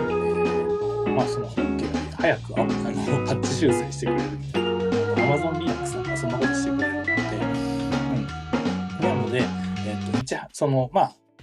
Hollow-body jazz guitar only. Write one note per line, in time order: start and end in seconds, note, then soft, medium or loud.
0.00 0.42 F3 medium
0.00 0.42 B3 medium
0.00 0.42 D#4 medium
0.00 0.42 G#4 medium
0.45 0.67 F3 soft
0.45 0.67 B3 soft
0.45 0.67 D#4 soft
0.45 0.68 G#4 soft
1.06 1.18 G#3 medium
1.06 1.18 D4 medium
1.06 1.18 F#4 medium
1.57 1.79 D#3 medium
1.57 1.79 G#3 medium
1.57 1.79 C#4 medium
1.57 1.80 F#4 medium
2.56 3.03 D#3 medium
2.56 3.04 G#3 medium
2.56 3.04 C#4 medium
2.56 3.04 F#4 medium
3.07 3.63 F#3 medium
3.07 3.64 B3 medium
3.07 3.64 D#4 medium
3.69 3.79 B3 medium
3.69 3.80 F4 medium
3.69 3.80 G#4 medium
4.06 4.17 B3 medium
4.06 4.17 F4 medium
4.06 4.18 G#4 medium
4.54 4.77 F#3 medium
4.54 4.77 A#3 medium
4.54 4.77 F4 medium
4.54 4.78 G#4 medium
5.16 5.28 F#3 medium
5.16 5.29 A#3 medium
5.16 5.29 F4 medium
5.16 5.29 G#4 medium
7.41 7.88 D#3 medium
7.41 7.88 A#3 medium
7.41 7.89 C#4 medium
7.91 8.13 D#3 medium
7.91 8.13 A#3 medium
7.91 8.14 C#4 medium
8.53 8.64 D#3 medium
8.53 8.64 A#3 medium
8.53 8.65 C#4 medium
9.03 9.25 G#3 medium
9.03 9.25 B3 medium
9.03 9.25 F#4 medium
9.03 9.25 A#4 medium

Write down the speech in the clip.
えっ、ー、と、まあ、その本家より早くああの パッチ修正してくれるみたいな。あの、Amazon Linux なんかそんなことしてくれるので、うん。なので、えっ、ー、と、一、その、まあ、